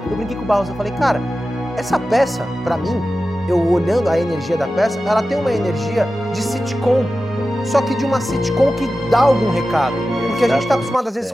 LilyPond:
<<
  \new Staff \with { instrumentName = "Violin section" } { \time 3/4 \key bes \minor \tempo 4 = 66 aes''2 b''4 | bes''4 aes''4 ges''4 | f''4. ees''8 bes''4 | c'''2 des'''4 | }
  \new Staff \with { instrumentName = "Violin section" } { \time 3/4 \key bes \minor << { b'2. | des''2. | c''2.~ | c''2. | } \\ { fis'2. | bes'2.~ | bes'2. | bes'2. | } >> }
  \new Staff \with { instrumentName = "Harp" } { \time 3/4 \key bes \minor <b, dis' fis' b'>2. | <ges, des' aes' bes'>2. | <aes, c' aes' bes'>2. | <bes, des' f' bes'>2. | }
  \new Staff \with { instrumentName = "Viola section" } { \time 3/4 \key bes \minor <b dis'>2. | <bes aes'>2.~ | <bes aes'>2. | <des' f'>2. | }
  \new Staff \with { instrumentName = "Grand piano" } { \time 3/4 \key bes \minor b,,4 <fis b dis'>4 <fis b dis'>4 | ges,4 <aes des' aes'>4 <aes des' aes'>4 | aes,4 <bes c' aes'>4 <bes c' aes'>4 | bes,,4 <bes des' f'>4 <bes des' f'>4 | }
  \new Staff \with { instrumentName = "Cello section" } { \clef bass \time 3/4 \key bes \minor b,2. | ges,2. | aes,2. | bes,2. | }
>>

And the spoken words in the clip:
Eu brinquei com o Barros, eu falei, cara, essa peça, pra mim, eu olhando a energia da peça, ela tem uma energia de sitcom. Só que de uma sitcom que dá algum recado. Porque a gente tá Exatamente, acostumado, às vezes, é.